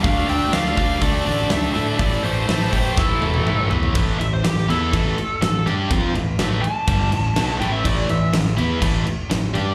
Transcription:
<<
  \new Staff \with { instrumentName = "Lead electric guitar" } { \time 4/4 \key a \minor \tempo 4 = 123 f''8 g''8 f''4 d''4 e''4 | d''8 c''4 c''8 a'4. r8 | r8 e''16 c''16 g'8 a'4. a'8 r8 | r4. a''2 g''16 e''16 |
d''8 e''8 r2. | }
  \new Staff \with { instrumentName = "Lead electric guitar" } { \time 4/4 \key a \minor d''8 e''8 d''4 a'4 a'4 | a'8 a'4 g'8 e'4. r8 | r1 | r1 |
r1 | }
  \new Staff \with { instrumentName = "Distorted electric guitar" } { \clef bass \time 4/4 \key a \minor <d a d'>8 <d a d'>8 <d a d'>8 <d a d'>8 <d a d'>8 <d a d'>8 <d a d'>8 <d a d'>8 | <a, e a>8 <a, e a>8 <a, e a>8 <a, e a>8 <a, e a>8 <a, e a>8 <a, e a>8 <a, e a>8 | <a, e a>8 <a, e>8 <a, e>8 <e b e'>8 <a, e a>8 r8 <a, e>8 <g d' g'>8 | <f c' f'>8 <a, e>8 <a, e a>8 r8 <g, d g>8 <a, e>8 <b, fis b>8 <a, e a>8 |
<a, e a>8 <a, e>8 <a, e>8 <e b e'>8 <a, e a>8 r8 <a, e>8 <g d' g'>8 | }
  \new Staff \with { instrumentName = "Overdriven electric guitar" } { \clef bass \time 4/4 \key a \minor <d a d'>8 <d a d'>8 <d a d'>8 <d a d'>8 <d a d'>8 <d a d'>8 <d a d'>8 <d a d'>8 | <a, e a>8 <a, e a>8 <a, e a>8 <a, e a>8 <a, e a>8 <a, e a>8 <a, e a>8 <a, e a>8 | <a, e a>8 <a, e>8 <a, e>8 <e b e'>8 <a, e a>8 r8 <a, e>8 <g d' g'>8 | <f c' f'>8 <a, e>8 <a, e a>8 r8 <g, d g>8 <a, e>8 <b, fis b>8 <a, e a>8 |
<a, e a>8 <a, e>8 <a, e>8 <e b e'>8 <a, e a>8 r8 <a, e>8 <g d' g'>8 | }
  \new Staff \with { instrumentName = "Fingered electric bass" } { \clef bass \time 4/4 \key a \minor d,8 d,8 d,8 d,8 d,8 a,,8 d,8 a,8 | a,,8 a,,8 a,,8 a,,8 a,,8 e,,8 a,,8 e,8 | a,,8 a,,8 a,,8 e,8 a,,8 r8 a,,8 g,8 | f,8 a,,8 a,,8 r8 g,,8 a,,8 b,,8 a,,8 |
a,,8 a,,8 a,,8 e,8 a,,8 r8 a,,8 g,8 | }
  \new DrumStaff \with { instrumentName = "Drums" } \drummode { \time 4/4 <hho bd>8 hho8 <hho sn>16 sn16 <hho bd>8 <hho bd>8 hho8 <hho sn>8 hho8 | <hho bd>16 sn16 hho8 <hho sn>16 sn16 <hho bd>8 <bd sn>8 tommh16 tommh16 toml8 tomfh16 tomfh16 | <cymc bd>8 cymc8 <cymc sn>16 sn16 cymc8 <cymc bd>8 cymc8 <cymc sn>8 cymc8 | <cymc bd>8 cymc8 <cymc sn>8 cymc8 <cymc bd>8 cymc8 <cymc sn>8 cymc8 |
<cymc bd>8 cymc8 <cymc sn>16 sn16 cymc8 <cymc bd>8 cymc8 <cymc sn>8 cymc8 | }
>>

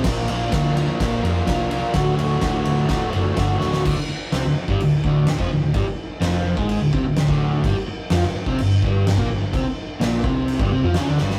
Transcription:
<<
  \new Staff \with { instrumentName = "Overdriven electric guitar" } { \clef bass \time 4/4 \key g \major \tempo 4 = 127 <bes, f bes d' f' bes'>8 <bes d' f' bes'>8 <bes, f bes d' f' bes'>8 <bes d' f' bes'>8 <bes d' f' bes'>8 <bes, f bes d' f' bes'>8 <bes d' f' bes'>8 <bes d' f' bes'>8 | <d, a, d a fis'>8 <d a fis'>8 <d, a, d a fis'>8 <d a fis'>8 <a, d a fis'>8 <d, a, d a fis'>8 <a, d a fis'>8 <d a fis'>8 | <d, d>16 r8. <c c'>16 d,16 r16 <g, g>16 d,8 <d, d>8 d,16 <f, f>16 d,16 d,16 | <g, g>16 r8. <f, f>8. <aes, aes>8 d,16 <c c'>16 d,16 d,16 <d, d>8. |
<g, g>16 r8. <f f'>16 g,16 r16 <c c'>16 g,8 <g, g>8 g,16 <bes, bes>16 g,16 g,16 | <c c'>16 r8. <bes, bes>8 <c c'>8. <g, g>16 <c c'>16 <f f'>16 <cis cis'>16 <d d'>16 <g, g>8 | }
  \new Staff \with { instrumentName = "Picked electric bass" } { \clef bass \time 4/4 \key g \major bes,,8 bes,,8 d,4 bes,,8 f,8 c,4 | d,,8 d,,8 d,,8 d,,8 d,,8 fis,,8 g,,8 d,,8 | d,,16 r8. c,16 d,,16 r16 g,,16 d,,8 d,,8 d,,16 f,,16 d,,16 d,,16 | g,,16 r8. f,,8. aes,,8 d,,16 c,16 d,,16 d,,16 d,,8. |
g,,16 r8. f,16 g,,16 r16 c,16 g,,8 g,,8 g,,16 bes,,16 g,,16 g,,16 | c,16 r8. bes,,8 c,8. g,,16 c,16 f,16 cis,16 d,16 g,,8 | }
  \new DrumStaff \with { instrumentName = "Drums" } \drummode { \time 4/4 <cymc bd sn>8 cymr8 <bd cymr sn>8 cymr8 <bd cymr sn>8 cymr8 <bd cymr sn>8 cymr8 | <bd cymr sn>8 cymr8 <bd cymr sn>8 cymr8 <bd cymr sn>8 cymr8 <bd cymr sn>8 sn16 sn16 | <cymc bd>4 <cymc sn>8. bd16 cymc8 bd8 <cymc sn>16 bd8. | <cymc bd>4 <cymc sn>8. bd16 cymc8 bd8 <cymc sn>16 bd8. |
<cymc bd>4 <cymc sn>8. bd16 cymc8 bd8 <cymc sn>16 bd8. | <cymc bd>4 <cymc sn>8 bd8 cymc16 bd8. <cymc sn>8 sn16 sn16 | }
>>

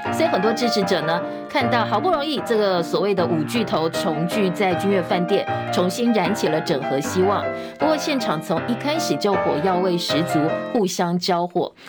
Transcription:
<<
  \new Staff \with { instrumentName = "Upright piano" } { \time 2/4 \key bes \mixolydian \tempo 4 = 78 <f'' bes''>16 <f'' aes''>16 <ees'' g''>16 <d'' f''>8 <bes' d''>8. | <d'' f''>2~ | <d'' f''>4 <bes' ees''>16 <d'' f''>16 <c'' ees''>8 | <ees'' g''>16 <c'' ees''>16 <d'' f''>16 <ees'' g''>16 <ees'' g''>16 <d'' f''>8 <ees'' g''>16 |
<g'' bes''>16 <f'' aes''>8 <e'' g''>8 <d'' f''>16 <c'' e''>8 | <c'' f''>8 <ees'' g''>4 <d'' f''>8 | <a' d''>8 <a' c''>8 <c'' ees''>16 <d'' f''>16 <c'' ees''>8 | }
  \new Staff \with { instrumentName = "Upright piano" } { \clef bass \time 2/4 \key bes \mixolydian <bes,, bes,>8 <d aes f'>8 <f,, f,>8 <d aes f'>8 | <bes,, bes,>8 <d bes f'>8 <f,, f,>8 <d bes f'>8 | <bes,, bes,>8 <c, c>8 <ees, ees>8 <d, d>8 | <ees,, ees,>8 <ees bes ees'>8 <bes,, bes,>8 <ees bes ees'>8 |
<c, c>8 <e bes g'>8 <g,, g,>8 <e bes g'>8 | <f,, f,>8 <f a ees'>8 <c, c>8 <f a ees'>8 | <f,, f,>8 <f a ees'>8 <c, c>8 <f a ees'>8 | }
>>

